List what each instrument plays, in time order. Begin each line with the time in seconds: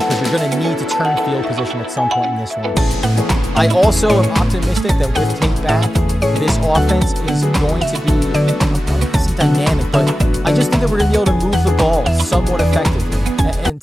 Already playing: supersaw synth B2 F#3 E4 A4, riser
0.00 grand piano E3 B3 A4, marimba F#5
0.11 clean electric guitar C#4, snare, closed hi-hat, shaker
0.25 snare, closed hi-hat, shaker
0.38 marimba E5, muted clean electric guitar stroke, open hi-hat, shaker
0.52 clean electric guitar B3, closed hi-hat, shaker
0.64 grand piano E3 B3 A4, clean electric guitar C#4
0.91 clean electric guitar B3, marimba A5
1.05 marimba F#5, muted clean electric guitar stroke
1.17 grand piano E3 B3 A4, clean electric guitar E4
1.44 marimba E5, muted clean electric guitar stroke
1.58 clean electric guitar F#4
1.70 clean electric guitar F#4
1.84 muted clean electric guitar stroke
1.97 marimba G#5
2.11 clean electric guitar E4, marimba F#5
2.24 clean electric guitar C#4
2.50 marimba E5, muted clean electric guitar stroke
2.64 grand piano E3 B3 A4, clean electric guitar B3
2.76 fm bass A1, grand piano E3 A3 C#4 G#4, supersaw synth A3 C#4 G#4, clean electric guitar C#4, synth pluck A5, kick, closed hi-hat, crash, downlifter, shaker
2.91 closed hi-hat, shaker
3.03 fm bass A2, clean electric guitar B3, synth pluck F#5, open hi-hat, shaker
3.17 grand piano E3 A3 C#4 G#4, muted clean electric guitar stroke, closed hi-hat, shaker
3.30 fm bass A1, clean electric guitar C#4, kick, snare, clap, closed hi-hat, shaker
3.44 closed hi-hat, shaker
3.56 fm bass A2, synth pluck E5, muted clean electric guitar stroke, open hi-hat, shaker
3.70 clean electric guitar E4, closed hi-hat, shaker
3.83 fm bass E2, grand piano E3 A3 C#4 G#4, clean electric guitar E4, kick, closed hi-hat, shaker
3.97 muted clean electric guitar stroke, closed hi-hat, shaker
4.09 fm bass A2, synth pluck C#5, open hi-hat, shaker
4.23 clean electric guitar C#4, closed hi-hat, shaker
4.36 fm bass A2, clean electric guitar B3, kick, snare, clap, closed hi-hat, shaker
4.50 closed hi-hat, shaker
4.62 fm bass G#1, muted clean electric guitar stroke, open hi-hat, shaker
4.76 clean electric guitar A3, closed hi-hat, shaker
4.89 fm bass A1, clean electric guitar C#4, synth pluck A5, kick, closed hi-hat, shaker
5.03 closed hi-hat, shaker
5.15 fm bass A2, grand piano E3 A3 C#4 G#4, clean electric guitar B3, synth pluck F#5, open hi-hat, shaker
5.29 muted clean electric guitar stroke, closed hi-hat, shaker
5.42 fm bass A1, grand piano E3 A3 C#4 E4, clean electric guitar C#4, kick, snare, clap, closed hi-hat, shaker
5.56 closed hi-hat, shaker
5.69 fm bass A2, grand piano E3 A3 C#4 G#4, synth pluck E5, muted clean electric guitar stroke, open hi-hat, shaker
5.83 clean electric guitar E4, closed hi-hat, shaker
5.95 fm bass E2, grand piano E3 A3 C#4 G#4, clean electric guitar E4, kick, closed hi-hat, shaker
6.09 muted clean electric guitar stroke, closed hi-hat, shaker
6.22 fm bass A2, grand piano E3 A3 C#4 G#4, synth pluck C#5, open hi-hat, shaker
6.36 clean electric guitar C#4, closed hi-hat, shaker
6.48 fm bass A2, clean electric guitar B3, synth pluck E5, kick, snare, clap, closed hi-hat, shaker
6.62 closed hi-hat, shaker
6.75 fm bass D2, supersaw synth D3 B3 F#4, grand piano F#3 B3 D4 A4, synth pluck F#5, muted clean electric guitar stroke, open hi-hat, shaker
6.89 clean electric guitar A3, closed hi-hat, shaker
7.01 clean electric guitar C#4, synth pluck A5, kick, closed hi-hat, shaker
7.16 closed hi-hat, shaker
7.28 fm bass D3, clean electric guitar B3, synth pluck F#5, open hi-hat, shaker
7.42 grand piano F#3 B3 D4 G#4, muted clean electric guitar stroke, closed hi-hat, shaker
7.55 fm bass D2, clean electric guitar D4, kick, snare, clap, closed hi-hat, shaker
7.69 closed hi-hat, shaker
7.81 fm bass D3, synth pluck E5, muted clean electric guitar stroke, open hi-hat, shaker
7.95 clean electric guitar E4, closed hi-hat, shaker
8.07 fm bass A1, grand piano F#3 B3 D4 A4, clean electric guitar E4, kick, closed hi-hat, shaker
8.22 muted clean electric guitar stroke, closed hi-hat, shaker
8.34 fm bass D3, synth pluck D5, open hi-hat, shaker
8.48 clean electric guitar D4, closed hi-hat, shaker
8.61 fm bass D3, clean electric guitar C#4, kick, snare, clap, closed hi-hat, shaker
8.75 closed hi-hat, shaker
8.87 fm bass C#2, muted clean electric guitar stroke, open hi-hat, shaker
9.01 clean electric guitar B3, closed hi-hat, shaker
9.14 fm bass D2, clean electric guitar C#4, synth pluck A5, kick, closed hi-hat, shaker
9.28 closed hi-hat, shaker
9.40 fm bass D3, grand piano F#3 B3 D4 A4, clean electric guitar B3, synth pluck F#5, open hi-hat, shaker
9.54 muted clean electric guitar stroke, closed hi-hat, shaker
9.67 fm bass D2, grand piano F#3 B3 D4 A4, clean electric guitar D4, kick, snare, clap, closed hi-hat, shaker
9.81 closed hi-hat, shaker
9.93 fm bass D3, grand piano F#3 B3 D4 A4, synth pluck E5, muted clean electric guitar stroke, open hi-hat, shaker
10.07 clean electric guitar E4, clap, closed hi-hat, shaker
10.20 fm bass A1, grand piano F#3 B3 D4 B4, clean electric guitar D4, kick, closed hi-hat, shaker
10.34 muted clean electric guitar stroke, closed hi-hat, shaker
10.46 fm bass D3, grand piano F#3 B3 D4 A4, synth pluck D5, open hi-hat, shaker
10.61 clean electric guitar F#4, closed hi-hat, shaker
10.73 fm bass D3, clean electric guitar D4, synth pluck E5, kick, snare, clap, closed hi-hat, shaker
10.87 closed hi-hat, shaker
11.00 fm bass D2, synth pluck F#5, muted clean electric guitar stroke, open hi-hat, shaker
11.14 clean electric guitar B3, closed hi-hat, shaker
11.26 fm bass E1, grand piano E3 B3 D4 G#4, supersaw synth E3 D4 G#4, clean electric guitar C#4, synth pluck G#5, kick, closed hi-hat, shaker
11.40 closed hi-hat, shaker
11.53 fm bass E2, clean electric guitar B3, synth pluck F#5, open hi-hat, shaker
11.67 grand piano E3 B3 D4 G#4, muted clean electric guitar stroke, closed hi-hat, shaker
11.79 fm bass E1, clean electric guitar D4, kick, snare, clap, closed hi-hat, shaker
11.93 closed hi-hat, shaker
12.06 fm bass E2, synth pluck E5, muted clean electric guitar stroke, open hi-hat, shaker
12.20 clean electric guitar E4, closed hi-hat, shaker
12.32 fm bass B1, grand piano E3 B3 D4 G#4, clean electric guitar E4, kick, closed hi-hat, shaker
12.46 muted clean electric guitar stroke, closed hi-hat, shaker
12.59 fm bass E2, synth pluck D5, open hi-hat, shaker
12.73 clean electric guitar D4, closed hi-hat, shaker
12.85 fm bass E2, clean electric guitar C#4, kick, snare, clap, closed hi-hat, shaker
13.00 closed hi-hat, shaker
13.12 fm bass F#1, muted clean electric guitar stroke, open hi-hat, shaker
13.26 clean electric guitar B3, closed hi-hat, shaker
13.38 fm bass E1, clean electric guitar C#4, supersaw synth E4, synth pluck G#5, kick, closed hi-hat, shaker
13.53 closed hi-hat, shaker
13.65 fm bass E2, grand piano E3 B3 D4 F#4, clean electric guitar B3, synth pluck F#5, open hi-hat, shaker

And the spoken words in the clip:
because you're going to need to turn field position at some point in this one. I also am optimistic that with Tate back, this offense is going to be, I'm, not going to say dynamic, but I just think that we're going to be able to move the ball somewhat effectively. And, and